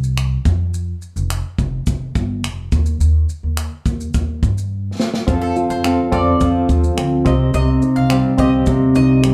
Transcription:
Already playing: C2
0.04 shaker
0.17 finger snap, shaker
0.45 F2, kick, shaker
0.74 shaker
1.02 shaker
1.16 F1, shaker
1.30 finger snap, shaker
1.59 F1, kick, shaker
1.86 F1, kick, shaker
2.15 G1, kick, shaker
2.44 F1, finger snap, shaker
2.72 D#2, kick, shaker
2.86 shaker
3.00 D#2, shaker
3.29 shaker
3.43 D#2
3.57 finger snap, shaker
3.86 D#2, kick, shaker
4.00 shaker
4.14 D#2, kick, shaker
4.43 G2, kick, shaker
4.58 shaker
5.00 snare
5.14 snare
5.27 F2 F3 C4 G#4 F5, kick, shaker
5.34 A4
5.41 A4
5.56 F4, shaker
5.70 F2 C5, shaker
5.84 C4 A4 F5, finger snap, shaker
6.12 F2 C4 A4 D5 F5, kick, shaker
6.41 F2 F3, kick, shaker
6.69 D#2 F4, kick, shaker
6.84 shaker
6.97 D2 C4, finger snap, shaker
7.25 C2 C3 C4 G4 D#5, finger snap, kick, shaker
7.54 C2 C3 D#5, shaker
7.82 D#4, shaker
7.96 C2 F5
8.10 G3 C4 G4 F5, finger snap, shaker
8.38 C2 C4 G4 D#5, kick, shaker
8.66 D#2 C3, kick, shaker
8.95 C2 D#4 D#5, shaker
9.23 G3, finger snap, shaker

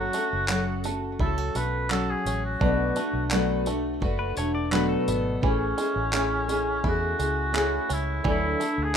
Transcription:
Already playing: F#3 A3 C#4 F#4 A4
0.13 A3 C#4 F#4 A4, tambourine
0.33 F#1
0.48 F#3 C#4 F#4 A4, clap
0.84 A3 C#4 F#4 A4, tambourine
1.19 C#2 F#3 C#4 E4 F#4 A4, kick
1.38 F#4
1.54 B1 A3 C#4 F#4 A4 B4, tambourine
1.90 F#3 C#4 F#4 A4, clap
2.10 G#4
2.26 A1 C#4, tambourine
2.45 F#4
2.59 B1 B2 D3 F#3 A3 D4 F#4 B4, kick
2.96 A3 D4 F#4 B4, tambourine
3.13 B1
3.30 B2 F#3 A3 D4 F#4 B4, clap
3.65 A3 D4 F#4 B4, tambourine
4.00 F#1 A3 D4 F#4 B4, kick
4.19 B4
4.35 E1 A3 D4 F#4 B4 C#5, tambourine
4.55 D5
4.71 B2 F#3 A3 D4 F#4 B4, clap
4.89 A4
5.08 G#1 B3, tambourine
5.41 A1 E3 A3 C#4 E4 G#4, kick
5.46 C#4
5.78 G#3 C#4 E4 G#4, tambourine
5.96 A1
6.12 A3 C#4 E4 G#4, clap
6.48 G#3 C#4 E4 G#4, tambourine
6.83 E2 A3 C#4 E4 G#4, kick
6.88 F#4
7.19 C#2 G#3 C#4 E4 G#4, tambourine
7.52 A3 C#4 E4 G#4, clap
7.89 C#2 C#4 E4, tambourine
8.24 D2 D3 E3 F#3 D4 E4 A4, kick
8.29 E4
8.60 A3 D4 E4 A4, tambourine
8.78 D2
8.83 G#4

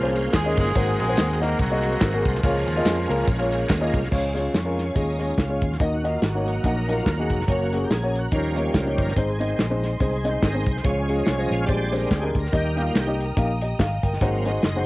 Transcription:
Already playing: C2 F3 G#3 A#3 C#4 F4 G#4 C5
0.02 A#3 C#4 G#4 C5
0.15 ride, tambourine
0.33 D#2 G#3 G#4, kick, snare, clap, ride, tambourine
0.45 A#3 C#4 G#4 D#5
0.57 G1 G#3 C4 D#4 G#4, kick, ride, tambourine
0.67 snare
0.75 G#1 G#2 G#3 A#3 C4 F#4 G#4 A#4 C5, kick, ride, tambourine
0.99 A#1 G#3 C4 D#4 G#4, ride, tambourine
1.08 A#3 F#4 G#4 C5
1.17 D#2, snare, clap, ride, tambourine
1.40 A#3 F#4 G#4 A#4 D#5, snare, ride, tambourine
1.59 C2 F#3 A#3 C4 F#4, kick, ride, tambourine
1.70 A#3 F#4 G#4 D#5
1.83 ride, tambourine
2.01 G#1, kick, snare, clap, ride, tambourine
2.14 A#3 F#4 G#4 A#4
2.25 C2 F3 G#3 A#3 F4, kick, ride, tambourine
2.35 snare
2.43 C#2 C#3 G#3 A#3 C#4 F4 G#4 A#4 C#5, kick, ride, tambourine
2.68 D#2, ride, tambourine
2.76 A#3 F4 G#4 D#5
2.85 F2, snare, clap, ride, tambourine
3.09 C#2 A#3 F4 G#4 A#4, ride, tambourine
3.27 A#1, kick, ride, tambourine
3.39 A#3 F4 G#4 C#5
3.52 ride, tambourine
3.69 D#2 D#5, kick, snare, clap, ride, tambourine
3.81 A#3 F4 G#4 D#5
3.92 C2 F5, kick, ride, tambourine
4.04 snare
4.11 C#2 C#3 F3 G#3 C#4 F4 C#5 F5 G#5 C#6, kick, crash
4.34 G#3 C#4 F4 C#5, closed hi-hat
4.54 F2, snare, closed hi-hat
4.65 G#3 C#4 F4 A#4
4.78 C#4, snare, closed hi-hat
4.95 D#2 G#3 C#4 D#4 F4 G#4, kick, closed hi-hat
5.19 G#3 C#4 F4 C#5, closed hi-hat
5.38 C#2 F4, kick, snare, closed hi-hat
5.49 G#3 C#4 F4 C#5
5.61 D#2, kick, closed hi-hat
5.72 snare
5.80 D#2 D#3 A#3 D#4 F#4 A#4 D#5 F#5 A#5, kick, closed hi-hat
5.94 F#4
6.04 A#3 D#4 F#4 D#5, closed hi-hat
6.08 F4
6.22 G#1 F#4, snare, closed hi-hat
6.34 A#3 D#4 F#4 C#5
6.46 F#3 A#3 D#4, closed hi-hat
6.64 A#1 A#3 D#4 F#4 F#5, kick, closed hi-hat
6.88 A#3 D#4 F#4 A#4, closed hi-hat
6.92 F4
7.06 D#2, kick, snare, closed hi-hat
7.18 A#3 D#4 F#4 G#4
7.30 F1, kick, closed hi-hat
7.40 snare
7.47 F#1 F#3 A#3 C#4 F#4 C#5, kick, closed hi-hat
7.72 A#3 C#4 F#4 G#4, closed hi-hat
7.84 G4
7.90 A#1 G#4, snare, closed hi-hat
8.03 A#3 C#4 F#4 C#5
8.15 F#4, closed hi-hat
8.32 D#2 D#3 F3 G3 A#3 C#4 D#4 G4 A#4 C#5 D#5 G5, kick, closed hi-hat
8.55 A#3 D#4 G4 C#5, closed hi-hat
8.62 C#5
8.74 C#2 A#4, kick, snare, closed hi-hat
8.86 A#3 D#4 F#4 G4 C#5
8.98 G1, kick, closed hi-hat
9.03 A#4
9.08 snare
9.15 G#1 G#2 G#3 C4 D#4 C5 G#5 C6, kick, closed hi-hat
9.30 G#4
9.39 D#3 G#3 C4 D#4 D#5, closed hi-hat
9.59 A#1, snare, closed hi-hat
9.70 G#3 C4 D#4 C5
9.83 snare, closed hi-hat
10.00 C2 G#3 C4 D#4 G#4 C5, kick, closed hi-hat
10.24 G#3 C4 D#4 D#5, closed hi-hat
10.29 C5
10.42 G#1 D#3 G#3 C4 D#5, kick, snare, closed hi-hat
10.53 G#3 C4 D#4 C5
10.66 C2, kick, closed hi-hat
10.71 C5
10.77 snare
10.84 C#2 C#3 F3 G#3 C#4 F4 C#5 F5 C#6, kick, closed hi-hat
11.08 G#3 C#4 F4 G#4, closed hi-hat
11.13 D#5
11.26 C2 C#5, snare, closed hi-hat
11.37 G#3 C#4 F4 C5 D#5
11.51 A#1 F5, snare, closed hi-hat
11.66 A#1 A#2 G3 G#3 C4 D4 G4 C5 D5 G5 C6, kick, closed hi-hat
11.91 G#3 D4 G4 A#4 C5, closed hi-hat
12.09 D2 G#4, kick, snare, closed hi-hat
12.22 G#3 D4 G4 A#4
12.35 D2 A#4, kick, closed hi-hat
12.45 snare
12.52 D#2 D#3 G3 A#3 D#4 G4 D#5 A#5 D#6, kick, closed hi-hat
12.76 A#3 D#4 G4 F5, closed hi-hat
12.82 F4
12.95 C2 G4, snare, closed hi-hat
13.07 A#3 D#4 G4 D#5
13.20 closed hi-hat
13.26 A#4
13.37 A#1 A#3 D#4 G4 F5, kick, closed hi-hat
13.61 G4 D#5, closed hi-hat
13.79 G#1 F5, kick, snare, closed hi-hat
14.03 G1 A#4 G5, kick, closed hi-hat
14.13 snare
14.20 G#1 G#2 F#3 G#3 A#3 C4 D#4 F#4 C5 F#5 G#5 C6, kick, closed hi-hat
14.45 G#3 D#4 F#4 C5 D#5, closed hi-hat
14.63 F#1, snare, closed hi-hat
14.75 G#3 D#4 F#4 C5

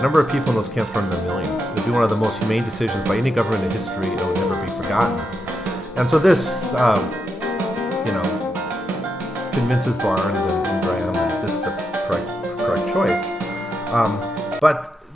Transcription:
Already playing: C3
0.00 D#3 A3 C4 A4 C5 F5
0.14 pandeiro
0.29 D#3 A3 C4 A4 C5 F5, pandeiro
0.46 F2 D#3 A3 C4 D#4 A4 C5 F5, pandeiro
0.64 muted cavaquinho stroke, pandeiro
0.78 D#4 A4 C5 F5, pandeiro
0.94 D#3 A3 C4 A4 C5 F5, pandeiro
1.11 C3 A3, pandeiro
1.29 C4 A4 C5 F5, pandeiro
1.43 D#3 A3 C4 D#4 A4 C5 F5, pandeiro
1.59 C#4 A4 C5 F5, pandeiro
1.76 A#2 G3 D4 F4 A#4 D5 G5, pandeiro
1.93 A#4 D5 G5, pandeiro
2.08 muted cavaquinho stroke, pandeiro
2.23 G3 D4 F4 A#4 D5 G5, pandeiro
2.41 F3 D4 A#4 D5 G5, pandeiro
2.57 G3 D4 F4 A#4 D5 G5, pandeiro
2.73 pandeiro
2.88 F3 A#3 D4 A#4 D5 G5, pandeiro
3.06 G2 G4 A#4 D5 F5, pandeiro
3.22 F3, muted cavaquinho stroke, pandeiro
3.37 G3 G4 A#4 D5 F5, pandeiro
3.52 F3 A3 A#3 D4 A#4 D5 F5, pandeiro
3.70 D3 A#3, pandeiro
3.87 D4 A#4 D5 F5, pandeiro
4.02 F3 A#3 D4 F4 G4 A#4 D5 F5, pandeiro
4.17 A4 A#4 D5 F5, pandeiro
4.35 C3 G3 A#3 E4 A#4 C5 E5, pandeiro
4.52 G4 A#4 C5 E5, pandeiro
4.66 E4, muted cavaquinho stroke, pandeiro
4.82 G3 A#3 C4 E4 A#4 C5 E5, pandeiro
4.99 G2 A#3 E4 A#4 C5 E5, pandeiro
5.17 G3 A#3 E4 A#4 C5 E5, pandeiro
5.33 pandeiro
5.46 F3 A#3 C4 A#4 C5 E5, pandeiro
5.64 F2 F4 A#4 C5 F5, pandeiro
5.82 muted cavaquinho stroke, pandeiro
5.96 F4 A#4 C5 F5, pandeiro
6.11 F3 A#3 C4 A#4 C5 F5, pandeiro
6.30 C3, pandeiro
6.45 C4 A#4 C5 F5, pandeiro
6.60 F3 A#3 B3 C4 F4 A#4 C5 F5, pandeiro
6.76 A3 A#4 C5 F5, pandeiro
6.93 D#3 A#3 C4 D#4 G4 A#4 C5 D#5, pandeiro
7.10 D3 A#4 C5 D#5, pandeiro
7.25 G3, muted cavaquinho stroke, pandeiro
7.40 A#3 C4 G4 A#4 C5 D#5, pandeiro
7.58 D#3 A3 D#4 A#4 C5 D#5, pandeiro
7.74 A#3 C4 G4 A#4 C5 D#5, pandeiro
7.90 C4, pandeiro
8.05 D#3 A3 C4 D4 A#4 C5 D#5, pandeiro
8.23 F2 D#4 A4 C5 F5, pandeiro
8.40 C4, muted cavaquinho stroke, pandeiro
8.55 D#4 A4 C5 F5, pandeiro
8.70 D#3 A3 C4 A4 C5 F5, pandeiro
8.88 C3, pandeiro
9.04 A4 C5 F5, pandeiro
9.19 D#3 A3 C4 D#4 A4 C5 F5, pandeiro
9.35 C4 A4 C5 F5, pandeiro
9.53 A#2 G3 A#3 D4 F4 A#4 D5 G5, pandeiro
9.70 C4 A#4 D5 G5, pandeiro
9.84 G3 D4 F4, muted cavaquinho stroke, pandeiro
9.99 D#4 A#4 D5 G5, pandeiro
10.17 F3 D4 A#4 D5 G5, pandeiro
10.34 G3 D4 F4 G4 A#4 D5 G5, pandeiro
10.49 F#4, pandeiro
10.64 E4 A#4 D5 G5, pandeiro
10.82 A#2 G3 D4 F4 A#4 D5 G5, pandeiro
10.99 D#4, muted cavaquinho stroke, pandeiro
11.13 G3 D4 E4 F4 A#4 D5 G5, pandeiro
11.29 D#4 A#4 D5 G5, pandeiro
11.46 F3 D4, pandeiro
11.63 G3 D4 F4 A#4 D5 G5, pandeiro
11.77 D4 A#4 D5 D#5 G5, pandeiro
11.93 A#4 D5 G5, pandeiro
12.11 A#2 A3 D4 F4 A#4 D5 F5 A5, pandeiro
12.27 D5 F5 A5, pandeiro
12.43 C5, muted cavaquinho stroke, pandeiro
12.57 A3 D4 F4 D5 F5 A5, pandeiro
12.74 F3 A#4 D5 F5 A5, pandeiro
12.91 D5 F5 A5, pandeiro
13.07 A3 D4 F4 F5, pandeiro
13.22 D5 F5 A5, pandeiro
13.40 A#2 G3 D4 F4 G4 A#4 D5 F5, pandeiro
13.56 G3 D4 F4, muted cavaquinho stroke, pandeiro
13.71 G4 A#4 D5 F5, pandeiro
13.87 A#4 D5 F5, pandeiro
14.05 A#2 G3 D4 F4, pandeiro
14.21 A#4 D5 F5, pandeiro
14.36 G3 D4 F4 G4 A#4 D5 F5, pandeiro
14.51 A#4 D5 D#5 F5, pandeiro

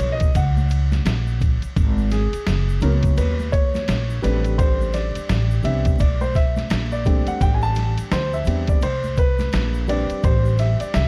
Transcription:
Already playing: F#3 A#3 B3 C#4 C#5
0.00 B1
0.12 D#5
0.20 kick, ride, shaker
0.35 C#2 F#5, kick, ride, high conga, shaker
0.57 high conga, shaker
0.70 ride, shaker
0.92 snare, ride, high conga, shaker
1.05 A#1, snare, hi-hat pedal, ride, shaker
1.27 shaker
1.41 kick, ride, low conga, shaker
1.62 muted upright bass stroke, ride, shaker
1.76 G#1, kick, ride, shaker
1.98 high conga, shaker
2.11 G#4, snare, ride, shaker
2.33 muted upright bass stroke, ride, shaker
2.47 F#1, snare, hi-hat pedal, ride, low conga, shaker
2.69 shaker
2.81 C#2 F#3 A#3 B3 C#4 A#4, ride, low conga, shaker
3.03 kick, ride, shaker
3.17 D#2 B4, ride, high conga, shaker
3.39 high conga, shaker
3.52 C#5, kick, ride, shaker
3.74 snare, ride, high conga, shaker
3.88 A#1, snare, hi-hat pedal, ride, shaker
4.10 shaker
4.22 A1 G3 A3 C4 D4 B4, ride, low conga, shaker
4.44 ride, shaker
4.58 C5, kick, ride, shaker
4.81 high conga, shaker
4.93 D5, snare, ride, shaker
5.15 muted upright bass stroke, ride, shaker
5.29 A1, snare, hi-hat pedal, ride, low conga, shaker
5.51 shaker
5.63 C2 G3 B3 C4 D4 E5, ride, low conga, shaker
5.85 kick, ride, shaker
5.99 B1 D5, kick, ride, high conga, shaker
6.21 C5, high conga, shaker
6.34 E5, kick, snare, ride, shaker
6.56 snare, ride, high conga, shaker
6.70 A#1, snare, hi-hat pedal, ride, shaker
6.91 D5, shaker
7.05 G3 A3 C4 D4, kick, ride, low conga, shaker
7.27 F#5, muted upright bass stroke, ride, high conga, shaker
7.41 A1 G5, kick, ride, shaker
7.54 G#5
7.62 A5, high conga, shaker
7.75 snare, ride, shaker
7.97 muted upright bass stroke, ride, shaker
8.11 D2 C5, snare, hi-hat pedal, ride, low conga, shaker
8.33 E5, shaker
8.45 E2 G3 B3 C4 D4, ride, low conga, shaker
8.67 D5, kick, ride, shaker
8.81 C2 C5, ride, high conga, shaker
9.04 high conga, shaker
9.16 B4, kick, ride, shaker
9.39 snare, ride, high conga, shaker
9.53 A#1, snare, hi-hat pedal, ride, shaker
9.74 shaker
9.88 G3 C4 D4 B4 D5, ride, low conga, shaker
10.09 muted upright bass stroke, ride, shaker
10.24 A1 C5, kick, ride, shaker
10.45 high conga, shaker
10.58 E5, snare, ride, shaker
10.80 D5, muted upright bass stroke, ride, shaker
10.94 C2 E5, snare, hi-hat pedal, ride, low conga, shaker

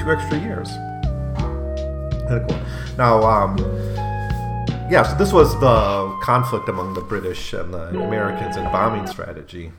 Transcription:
Already playing: F#1 E3 D4 G4 A4 E5 A5
0.31 G5, snare, closed hi-hat
0.68 A1 F#5, closed hi-hat
1.03 C2 D5, kick, closed hi-hat
1.36 C#3 G#3 E4, kick, closed hi-hat
1.40 C#2 F#4 B4 D#5
1.46 D#5
1.77 closed hi-hat
2.11 B1, kick, closed hi-hat
2.49 snare, closed hi-hat
2.86 closed hi-hat
3.22 G1, closed hi-hat
3.54 G#3 F#4, kick, closed hi-hat
3.59 G#1 A#4 B4
3.64 C#5
3.96 G#5, closed hi-hat
4.30 A#1, kick, closed hi-hat
4.67 F#5, snare, closed hi-hat
5.04 C#2, closed hi-hat
5.40 G#1 A#5, kick, closed hi-hat
5.76 C6, kick, crash
7.92 F#3 A3 E4 F#4 B4
7.96 G#4 A4 B4 G#5
8.02 E5
9.05 F#5

